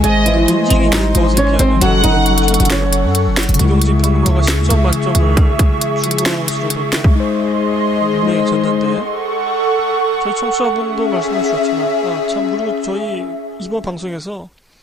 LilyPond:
<<
  \new Staff \with { instrumentName = "Violin section" } { \time 4/4 \key cis \minor \tempo 4 = 135 dis''4 r2. | fis''2 r2 | r1 | r1 |
r1 | r1 | r1 | r1 | }
  \new Staff \with { instrumentName = "Analog synth pad" } { \time 4/4 \key cis \minor <dis'' gis'' bis''>1 | <a' fis'' cis'''>1 | <gis' e'' cis'''>1~ | <gis' e'' cis'''>1 |
<gis' dis'' bis''>1 | <a' fis'' cis'''>1 | <cis' gis' e''>1~ | <cis' gis' e''>1 | }
  \new Staff \with { instrumentName = "Nylon-string guitar" } { \time 4/4 \key cis \minor <gis gis'>8 <e e'>4. <dis' dis''>4 <cis' cis''>8 <bis bis'>8 | <fis fis'>8 <dis' dis''>4. <cis' cis''>2 | r1 | r1 |
r1 | r1 | r1 | r1 | }
  \new Staff \with { instrumentName = "Tine electric piano" } { \time 4/4 \key cis \minor <gis bis' dis''>2~ <gis bis' dis''>8 <gis dis' bis'>4. | <fis cis' a'>1 | <cis gis e'>1~ | <cis gis e'>1 |
<gis dis' bis'>2~ <gis dis' bis'>8 <gis dis' bis'>4. | r1 | r1 | r1 | }
  \new Staff \with { instrumentName = "808-style bass" } { \clef bass \time 4/4 \key cis \minor gis,,4 r8 gis,,4 gis,,4 gis,,8 | fis,,8 fis,,4~ fis,,16 fis,,4 fis,8 fis,,8 fis,,16 | cis,4. cis,8. dis,16 cis,8 r8 cis,8 | r1 |
r1 | r1 | r1 | r1 | }
  \new DrumStaff \with { instrumentName = "Drums" } \drummode { \time 4/4 hh8 hh8 hh8 hh8 <hc hh sn>8 hh8 hh8 hh8 | hh8 hh8 hh16 hh16 hh32 hh32 hh32 hh32 <hc hh sn>8 hh8 hh8 <hc hh hho sn>32 hh32 hh32 hh32 | hh8 hh8 hh8 hh8 <hc hh sn>8 hh8 hh8 hh8 | <hh bd>8 <hh bd>8 \tuplet 3/2 { hh16 r16 r16 hh16 hh16 hh16 } <hc hh sn>8 hh8 hh8 <hc hh sn>16 bd16 |
r4 r4 r4 r4 | r4 r4 r4 r4 | r4 r4 r4 r4 | r4 r4 r4 r4 | }
>>